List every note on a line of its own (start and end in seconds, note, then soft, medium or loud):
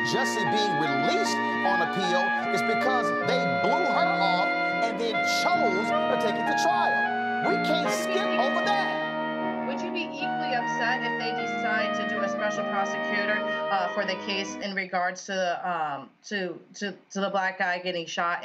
0.00 0.84 A#2 loud
0.00 1.27 A#2 medium
0.00 1.97 F4 medium
0.00 0.10 A#4 medium
0.00 3.24 D5 loud
0.00 0.50 A#5 loud
0.11 0.49 G#4 medium
0.49 2.01 D4 medium
0.49 1.28 G#4 medium
0.49 0.88 G#5 medium
0.87 2.02 A#2 loud
0.87 1.25 F5 loud
1.26 2.04 A#2 medium
1.26 1.67 G#4 medium
1.26 3.53 D5 medium
1.26 1.67 A#5 loud
1.66 1.85 F4 medium
1.66 1.87 G#5 medium
1.85 2.05 G#4 medium
1.85 2.07 F#5 medium
2.05 3.22 A#2 medium
2.05 3.18 A#2 loud
2.05 2.41 G#5 loud
2.39 2.45 F#5 medium
2.43 2.84 G#4 medium
2.43 2.84 F5 medium
2.82 3.18 D4 medium
2.82 3.61 G#4 medium
2.82 3.02 D5 medium
3.03 3.24 D5 medium
3.22 4.37 F2 medium
3.22 4.34 F2 loud
3.22 5.55 B4 loud
3.22 5.45 C#5 medium
3.22 4.97 F5 loud
3.62 5.49 G#4 medium
4.00 5.49 F3 medium
4.00 5.50 D#4 medium
4.37 5.49 F2 loud
4.37 4.76 F2 medium
4.77 5.88 G#4 medium
5.14 5.54 G#2 medium
5.14 5.88 F5 medium
5.53 6.65 A#2 loud
5.53 6.31 A#2 medium
5.53 6.30 D#3 medium
5.53 9.03 G#3 medium
5.53 6.30 D#4 medium
5.53 5.91 F4 medium
5.53 6.67 A#4 loud
5.53 7.04 F5 medium
5.92 7.08 F4 medium
5.92 6.32 D#5 loud
6.31 6.70 D#3 medium
6.31 6.65 D#4 medium
6.31 6.50 A#5 medium
6.48 7.08 G#5 loud
6.68 7.85 A#2 medium
6.68 7.82 A#2 medium
6.68 7.81 G#4 loud
7.07 7.81 G#4 medium
7.07 7.47 F#5 loud
7.45 7.81 F3 medium
7.45 7.82 D4 medium
7.45 7.84 F5 medium
7.84 8.99 D#2 loud
7.84 10.19 D#2 medium
7.84 8.65 F#4 medium
7.84 7.92 G#4 medium
7.84 7.93 C5 medium
7.84 9.77 D#5 medium
8.25 9.41 F#4 medium
8.63 12.54 D#3 medium
8.63 9.79 C#4 medium
8.63 9.01 G#4 medium
8.63 10.55 A#5 medium
9.02 10.16 D#2 loud
9.02 9.77 A#4 medium
9.41 10.20 A#2 medium
9.41 10.16 F#4 medium
9.41 10.56 D#5 medium
9.80 10.16 C#4 medium
10.19 11.34 D#2 medium
10.19 11.38 D#2 medium
10.19 11.34 F#4 medium
10.19 11.38 A#4 medium
10.19 10.62 F#5 medium
10.60 11.34 D#4 medium
10.60 10.99 A#5 medium
10.99 12.17 A#3 medium
10.99 11.73 A#4 soft
10.99 11.22 A#5 medium
11.21 11.95 D5 soft
11.21 11.42 F#5 medium
11.36 12.55 A#2 medium
11.36 12.51 A#2 medium
11.36 12.89 G#3 soft
11.36 12.55 F4 medium
11.36 12.55 G#4 medium
11.36 11.78 F5 medium
11.62 13.10 F5 soft
11.79 12.20 D#5 medium
12.17 13.32 A#3 medium
12.17 12.37 D5 medium
12.38 12.55 D#5 medium
12.54 13.70 D#2 medium
12.54 13.66 D#2 medium
12.54 13.31 G4 medium
12.54 14.04 G4 soft
12.54 13.66 G4 medium
12.54 14.44 D#5 medium
12.78 14.26 A#5 soft
12.94 13.66 C#4 medium
13.29 13.51 G#3 medium
13.29 13.70 A#4 medium
13.51 13.70 A#3 soft
13.69 14.62 G#2 medium
13.69 14.62 B4 medium
14.08 14.62 D#4 soft
14.08 14.62 G#4 soft
14.32 14.62 D#5 soft
14.48 14.62 B3 medium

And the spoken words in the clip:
Jussie being released on appeal is because they blew her off and then chose to take it to trial. We can't skip over that. Would you be equally upset if they decide to do a special prosecutor uh, for the case in regards to the um, to, to to the black guy getting shot